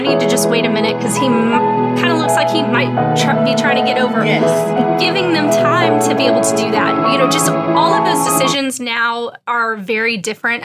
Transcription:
<<
  \new Staff \with { instrumentName = "Violin section" } { \time 4/4 \key e \major \tempo 4 = 84 b'1~ | b'1 | cis''1 | }
  \new Staff \with { instrumentName = "Grand piano" } { \time 4/4 \key e \major <e' gis' cis''>8 <e' gis' b'>4 b''8 a''4 <e'' gis''>4 | <b' dis'' fis''>8 e''8 <dis'' fis''>4 <gis' b' e''>8 fis''4 e''8 | <a' cis'' fis''>8 <a' cis'' e''>4 e'''16 cis'''16 dis'''8. b''16 <gis'' a'' cis'''>8 dis'''16 cis'''16 | }
  \new Staff \with { instrumentName = "Grand piano" } { \clef bass \time 4/4 \key e \major \tuplet 3/2 { e,8 gis8 b8 b'8 gis8 b,8 gis8 b,8 b8 b'8 gis8 b,8 } | \tuplet 3/2 { dis,8 a8 b8 b'8 a8 dis8 e,8 gis8 e'8 b'8 gis8 b,8 } | \tuplet 3/2 { a,8 cis'8 e'8 gis'8 cis'8 e8 cis'8 e8 e'8 gis'8 cis'8 e8 } | }
  \new Staff \with { instrumentName = "Violin section" } { \time 4/4 \key e \major gis'1 | a'2 gis'2~ | gis'1 | }
  \new Staff \with { instrumentName = "Viola section" } { \time 4/4 \key e \major b1~ | b2 e'2~ | e'1 | }
  \new Staff \with { instrumentName = "Cello section" } { \clef bass \time 4/4 \key e \major e,1 | dis,2 e,2 | a,1 | }
  \new Staff \with { instrumentName = "Double bass section" } { \clef bass \time 4/4 \key e \major e,,1 | dis,2 e,,2 | a,,1 | }
>>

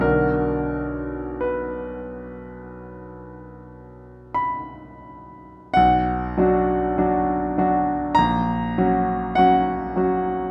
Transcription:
\new Staff \with { instrumentName = "Grand piano" } { \time 4/4 \key b \minor \tempo 4 = 48 << { ais'4 b'2 b''4 | fis''2 ais''4 fis''4 | } \\ { <b,, d d' fis'>1 | b,,8 <fis d' fis'>8 <fis d' fis'>8 <fis d' fis'>8 ais,,8 <fis cis' fis'>8 <fis cis' fis'>8 <fis cis' fis'>8 | } >> }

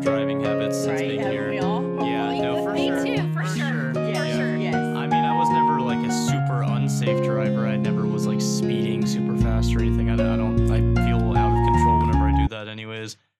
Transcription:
<<
  \new Staff \with { instrumentName = "Harp" } { \time 4/4 \key bes \minor \tempo 4 = 77 des''8 ees''4. r2 | r4 ees''4 ges''8 aes''16 bes''16 bes''8 ges''16 ges''16 | f''4 c''4 r2 | r4 des''4 f''8 aes''16 bes''16 bes''8 aes''16 aes''16 | }
  \new Staff \with { instrumentName = "Tine electric piano" } { \time 4/4 \key bes \minor << { r2 r8 aes''16 f''16 ees''8 des''8 | r1 | r1 | r1 | } \\ { <des' aes'>8 c''8 aes'8 c''8 aes'8 des'8 aes'8 des'8 | ees8 bes8 ges'8 bes8 bes'8 bes8 ges'8 bes8 | des8 aes8 f'8 aes8 aes'8 aes8 f'8 aes8 | bes8 f'8 bes8 f'8 bes8 f'8 bes8 des'8 | } >> }
  \new Staff \with { instrumentName = "Steel-string acoustic guitar" } { \time 4/4 \key bes \minor des8 aes8 c'8 f'8 f8 c'8 aes8 f'8 | ees8 bes8 des'16 ees'16 ges'8 bes8 ees'8 bes8 ges'8 | des8 aes8 c'8 f'8 f8 c'8 aes8 f'8 | bes,8 bes8 des'8 f'8 f8 des'8 bes8 des8 | }
  \new Staff \with { instrumentName = "Fingered electric bass" } { \clef bass \time 4/4 \key bes \minor r1 | r1 | r1 | bes,,4. bes,,4 bes,,8 ees,8 des,8 | }
>>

